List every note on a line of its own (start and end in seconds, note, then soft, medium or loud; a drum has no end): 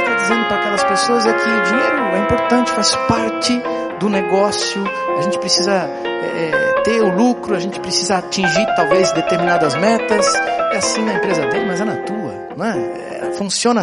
0.00 0.28 C#5 medium
0.05 0.29 C#2 loud
0.05 0.52 C#3 medium
0.05 0.52 F3 medium
0.05 0.53 G#3 medium
0.05 0.53 C#4 medium
0.05 0.30 F4 medium
0.05 0.54 F4 medium
0.05 0.30 A#4 loud
0.29 0.64 C#2 medium
0.29 0.76 F4 medium
0.29 0.75 F4 medium
0.29 0.75 G#4 loud
0.53 1.00 F3 medium
0.53 1.01 G#3 medium
0.53 1.01 C#4 medium
0.53 1.01 F4 medium
0.66 1.00 C#2 medium
0.77 1.24 C#4 loud
0.77 1.22 C#4 medium
0.77 1.22 G4 loud
1.02 1.25 C#2 loud
1.02 muted nylon-string guitar stroke medium
1.25 1.60 G#1 medium
1.25 1.48 F3 medium
1.25 1.48 G#3 medium
1.25 1.49 C#4 medium
1.25 1.99 C#4 medium
1.25 1.48 F4 medium
1.25 2.00 F4 loud
1.25 1.72 G#4 medium
1.49 1.72 F3 medium
1.49 1.73 G#3 medium
1.49 1.73 C#4 medium
1.49 1.72 F4 medium
1.62 1.96 G#1 medium
1.73 1.97 F3 medium
1.73 1.97 G#3 medium
1.73 1.96 C4 medium
1.73 1.97 C#4 medium
1.73 1.96 F4 medium
1.97 2.20 C2 loud
1.97 2.44 C3 medium
1.97 2.44 E3 medium
1.97 2.45 A#3 medium
1.97 2.44 C4 medium
1.97 3.41 C4 medium
1.97 2.45 C4 medium
1.97 3.42 E4 loud
1.97 2.45 E4 medium
2.22 2.56 C2 medium
2.45 2.92 E3 medium
2.45 2.93 A#3 soft
2.45 2.93 C4 medium
2.45 2.92 E4 medium
2.45 2.93 E4 medium
2.58 2.92 C2 medium
2.93 3.16 C2 medium
2.93 3.16 C4 medium
2.93 muted nylon-string guitar stroke medium
3.16 3.52 G2 medium
3.16 3.40 E3 medium
3.16 3.41 A#3 medium
3.16 3.40 C4 medium
3.16 3.40 E4 medium
3.16 3.64 E4 medium
3.41 3.64 E3 soft
3.41 3.65 A#3 medium
3.41 3.64 C4 medium
3.41 3.64 E4 medium
3.54 3.88 E2 medium
3.65 3.89 E3 medium
3.65 3.89 A#3 medium
3.65 3.88 C4 medium
3.65 3.88 E4 medium
3.65 3.88 C5 medium
3.89 4.12 F2 loud
3.89 4.36 C3 medium
3.89 4.35 F3 medium
3.89 4.36 G#3 medium
3.89 4.37 C4 medium
3.89 4.37 F4 medium
4.13 4.48 F2 medium
4.13 4.58 G#4 medium
4.36 4.84 F3 medium
4.36 4.84 G#3 medium
4.36 4.84 C4 medium
4.36 4.85 F4 medium
4.50 4.84 F2 medium
4.61 4.84 A#4 medium
4.85 5.08 F2 medium
4.85 5.30 C5 loud
4.85 muted nylon-string guitar stroke medium
5.08 5.43 C2 medium
5.08 5.32 F3 medium
5.08 5.32 G#3 medium
5.08 5.32 C4 medium
5.08 5.31 F4 medium
5.33 5.56 F3 medium
5.33 5.56 G#3 medium
5.33 5.57 C4 medium
5.33 5.55 F4 soft
5.45 5.79 F2 medium
5.57 5.79 F3 medium
5.57 5.80 G#3 medium
5.57 5.80 C4 medium
5.57 5.80 F4 medium
5.81 6.04 A#1 loud
5.81 6.27 F3 medium
5.81 6.28 A#3 medium
5.81 6.29 C#4 medium
5.81 6.29 F4 medium
6.05 6.39 A#1 medium
6.05 6.49 A#4 medium
6.28 6.75 F3 medium
6.28 6.76 A#3 medium
6.28 6.76 C#4 medium
6.28 6.76 F4 medium
6.41 6.75 A#1 medium
6.53 6.76 C5 loud
6.76 7.00 A#1 loud
6.76 7.21 C#5 medium
6.76 muted nylon-string guitar stroke medium
7.01 7.35 F2 medium
7.01 7.24 A#3 medium
7.01 7.24 C#4 medium
7.01 7.24 F4 medium
7.24 7.47 F3 soft
7.24 7.48 A#3 medium
7.24 7.48 C#4 medium
7.24 7.46 F4 medium
7.37 7.71 F2 medium
7.48 7.72 A#3 medium
7.48 7.72 C#4 medium
7.48 7.71 F4 medium
7.72 7.95 C#2 loud
7.72 8.19 C#3 medium
7.72 8.19 F3 medium
7.72 8.20 G#3 medium
7.72 8.20 C#4 medium
7.72 8.20 F4 medium
7.96 8.30 C#2 medium
8.20 8.67 F3 medium
8.20 8.67 G#3 medium
8.20 8.67 C#4 medium
8.20 8.67 F4 medium
8.32 8.66 C#2 medium
8.43 8.55 G5 loud
8.55 8.67 E5 medium
8.67 8.91 C#2 medium
8.67 8.79 F5 loud
8.67 muted nylon-string guitar stroke medium
8.79 8.91 G#4 medium
8.91 9.26 G#1 medium
8.91 9.14 F3 medium
8.91 9.15 G#3 medium
8.91 9.15 C#4 medium
8.91 9.14 F4 medium
8.91 9.03 C#5 medium
9.03 9.15 E5 medium
9.15 9.38 F3 soft
9.15 9.39 G#3 medium
9.15 9.39 C#4 medium
9.15 9.38 F4 medium
9.15 9.27 F5 loud
9.27 9.62 G#1 medium
9.27 9.39 E5 medium
9.39 9.63 F3 medium
9.39 9.63 G#3 medium
9.39 9.63 C#4 medium
9.39 9.63 F4 medium
9.39 9.47 F5 loud
9.47 9.55 G5 medium
9.55 9.63 F5 medium
9.63 9.86 C2 loud
9.63 10.10 C3 medium
9.63 10.11 E3 medium
9.63 10.11 A#3 medium
9.63 10.11 C4 medium
9.63 10.11 E4 medium
9.63 9.75 E5 medium
9.75 9.86 C#5 medium
9.87 10.22 C2 medium
9.87 9.99 C5 medium
9.99 10.10 B4 medium
10.10 10.58 E3 soft
10.10 10.59 A#3 medium
10.10 10.59 C4 medium
10.10 10.59 E4 medium
10.10 10.18 A#4 medium
10.19 10.27 C#5 medium
10.23 10.57 C2 medium
10.23 10.34 E5 medium
10.34 10.46 G5 loud
10.47 10.58 F5 medium
10.59 10.82 C2 loud
10.59 10.71 E5 medium
10.59 muted nylon-string guitar stroke medium
10.71 10.82 C#5 medium
10.82 11.05 A#1 medium
10.82 11.05 E3 medium
10.82 11.06 A#3 medium
10.82 11.06 C4 medium
10.82 11.06 E4 medium
10.82 10.94 C5 medium
10.95 11.06 B4 medium
11.06 11.29 C2 medium
11.06 11.30 E3 soft
11.06 11.30 A#3 medium
11.06 11.29 C4 medium
11.06 11.29 E4 medium
11.06 11.15 A#4 medium
11.15 11.23 G#4 medium
11.23 11.30 A#4 medium
11.30 11.52 E2 medium
11.30 11.55 E3 medium
11.30 11.54 A#3 medium
11.30 11.54 C4 medium
11.30 11.53 E4 medium
11.30 11.42 C5 loud
11.42 11.54 G#4 medium
11.54 11.77 F2 loud
11.54 12.02 C3 medium
11.54 12.01 F3 medium
11.54 12.02 G#3 medium
11.54 12.02 C4 medium
11.54 12.03 F4 medium
11.54 12.46 G4 medium
11.79 12.13 F2 medium
12.02 12.49 F3 medium
12.02 12.49 G#3 medium
12.02 12.50 C4 medium
12.02 12.50 F4 medium
12.14 12.48 F2 medium
12.50 12.73 F2 medium
12.50 muted nylon-string guitar stroke medium
12.74 13.08 C2 medium
12.74 12.96 F3 medium
12.74 12.97 G#3 medium
12.74 12.97 C4 medium
12.74 12.97 F4 medium
12.97 13.21 F3 soft
12.97 13.21 G#3 soft
12.97 13.21 C4 medium
12.97 13.20 F4 medium
13.09 13.41 C2 medium
13.21 13.41 F3 medium
13.21 13.41 G#3 medium
13.21 13.41 C4 medium
13.21 13.41 F4 medium